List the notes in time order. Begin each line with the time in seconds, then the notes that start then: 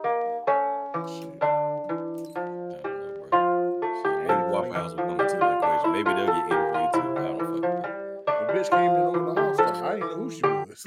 Already playing: D#4
0.04 A#3
0.47 A3 C#4
0.94 E3
1.41 D3 D4
1.89 E3
2.36 F3
2.84 G3
3.32 F3 F4
3.82 A3
4.05 G4
4.29 F3 A4
4.75 E3
4.98 F3
5.19 G3 G4
5.41 F4
5.62 A3 D4
5.84 E4
6.05 A2 F4
6.28 A4
6.51 A#2 G4
6.74 F4
6.94 C3 E4
7.16 D3
7.39 E3
7.63 F3
7.84 G3
8.27 A3 D4
8.49 G3
8.72 F3 F4
9.14 E3
9.36 D3 G4
9.58 F3 A4
10.01 E3
10.43 D3 G4